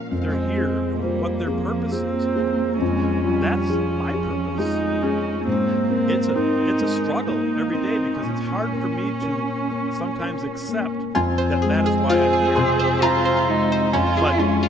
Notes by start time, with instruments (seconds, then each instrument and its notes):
Already playing: felt piano F3 A#3 C#4 A#4
0.10 felt piano F2, cello G#3, viola C4
0.57 felt piano C4 G#4
1.00 cello G3, viola A#3, felt piano F4 C5
1.45 cello F3, felt piano C4 G#4
1.92 cello A#3, viola C4, felt piano F4 G#4
2.35 felt piano C4 G#4
2.79 felt piano F2, cello G#3, viola C#4
3.24 cello G3, felt piano C#4 F4
3.69 cello F3, felt piano F4 G#4
4.14 felt piano C#4 G#4
4.58 cello G#3, viola D#4, felt piano F4 G#4
5.03 viola C#4, felt piano C#4 G#4
5.45 felt piano G#2, cello A#3, viola C4
5.90 felt piano C4 A#4, viola C4
6.35 cello C4, felt piano D#4 A#4, viola D#4
6.80 cello G#3, felt piano C4 A#4
7.26 cello A#3, felt piano D#4 A#4, viola D#4
7.73 felt piano C4 A#4, cello C4
8.22 felt piano A#2, cello C#4, viola C#4
8.72 felt piano A#3 A#4
9.21 felt piano C#4 A#4
9.71 felt piano A#3 A#4
10.19 felt piano C#4 A#4
10.68 felt piano A#3 A#4
11.15 felt piano F2 G#5, viola C4, synth pluck F4
11.38 synth pluck C5
11.62 felt piano G#3, synth pluck G#4
11.86 synth pluck G#4
12.10 synth pluck F4, felt piano F4 C5, cello G#4
12.33 synth pluck G#4
12.56 felt piano C3 C6, synth pluck G#4
12.79 synth pluck C5
13.02 synth pluck F4, felt piano F4 C5 A#5, cello F4
13.25 synth pluck C5
13.48 felt piano G#3, cello D#4
13.72 synth pluck C5
13.93 felt piano F2 G#5, synth pluck C#4, viola C#4, cello F4
14.17 synth pluck G#4
14.38 felt piano G#3, cello C#4, synth pluck F4
14.63 synth pluck F4